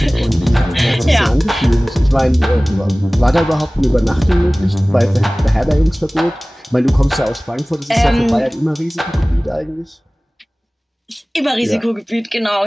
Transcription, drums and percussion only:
0.08 closed hi-hat, shaker
0.23 cross-stick, closed hi-hat, shaker
0.32 open hi-hat, shaker
0.46 kick, closed hi-hat, shaker
0.55 clap, shaker
0.70 shaker
0.79 open hi-hat, shaker
0.94 cross-stick, shaker
1.02 closed hi-hat, shaker
1.17 shaker
1.25 kick, open hi-hat, shaker
1.41 cross-stick, closed hi-hat, shaker
1.49 cross-stick, clap, open hi-hat, shaker
1.64 kick, cross-stick, closed hi-hat, shaker
1.73 cross-stick, open hi-hat, shaker
1.87 cross-stick, closed hi-hat, shaker
1.96 kick, closed hi-hat
2.11 closed hi-hat
2.19 open hi-hat
2.34 closed hi-hat
2.43 clap
2.66 open hi-hat
2.90 closed hi-hat
3.13 kick, open hi-hat
3.28 closed hi-hat
3.37 clap
3.51 closed hi-hat
3.60 open hi-hat
3.83 closed hi-hat
3.98 closed hi-hat
4.07 open hi-hat
4.22 kick, closed hi-hat
4.30 clap
4.54 open hi-hat
4.77 closed hi-hat
5.01 open hi-hat
5.15 closed hi-hat
5.24 clap, open hi-hat
5.39 kick, closed hi-hat
5.48 open hi-hat
5.62 closed hi-hat
5.71 kick, closed hi-hat
5.86 closed hi-hat
5.94 open hi-hat
6.09 closed hi-hat
6.18 clap
6.41 open hi-hat
6.65 closed hi-hat
6.88 kick, open hi-hat
7.03 closed hi-hat
7.12 clap
7.26 closed hi-hat
7.35 open hi-hat
7.59 closed hi-hat
7.73 closed hi-hat
7.82 open hi-hat
7.97 kick, closed hi-hat
8.05 clap
8.29 open hi-hat
8.52 closed hi-hat
8.76 open hi-hat
8.90 closed hi-hat
8.99 clap, open hi-hat
9.14 kick, closed hi-hat
9.22 kick

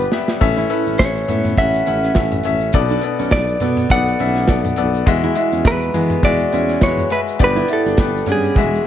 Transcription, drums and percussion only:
0.00 shaker
0.12 snare, shaker
0.28 snare, shaker
0.41 kick, splash, shaker
0.59 shaker
0.70 closed hi-hat
0.87 shaker
0.99 kick, snare, closed hi-hat, shaker
1.16 shaker
1.28 closed hi-hat, floor tom, shaker
1.44 floor tom, shaker
1.57 kick, closed hi-hat, shaker
1.74 shaker
1.86 closed hi-hat, shaker
2.02 snare, shaker
2.15 kick, snare, closed hi-hat, shaker
2.31 floor tom, shaker
2.43 closed hi-hat, shaker
2.60 shaker
2.73 kick, closed hi-hat, shaker
2.90 shaker
3.02 closed hi-hat
3.19 shaker
3.31 kick, snare, closed hi-hat, shaker
3.48 shaker
3.60 closed hi-hat, floor tom, shaker
3.77 floor tom, shaker
3.90 kick, closed hi-hat, shaker
4.07 shaker
4.19 closed hi-hat, shaker
4.35 snare, closed hi-hat, shaker
4.47 kick, snare, closed hi-hat, shaker
4.64 floor tom, shaker
4.76 closed hi-hat, shaker
4.94 closed hi-hat, shaker
5.06 kick, closed hi-hat, shaker
5.23 shaker
5.36 closed hi-hat
5.52 shaker
5.65 kick, snare, closed hi-hat, shaker
5.82 shaker
5.94 closed hi-hat, floor tom, shaker
6.10 floor tom, shaker
6.23 kick, closed hi-hat, shaker
6.40 shaker
6.52 closed hi-hat, shaker
6.68 snare, shaker
6.81 kick, snare, closed hi-hat, shaker
6.97 floor tom, shaker
7.10 closed hi-hat, shaker
7.28 closed hi-hat, shaker
7.39 kick, closed hi-hat, shaker
7.58 shaker
7.68 closed hi-hat
7.86 shaker
7.97 kick, snare, closed hi-hat, shaker
8.16 shaker
8.26 closed hi-hat, floor tom, shaker
8.44 shaker
8.55 kick, high tom, shaker
8.75 shaker

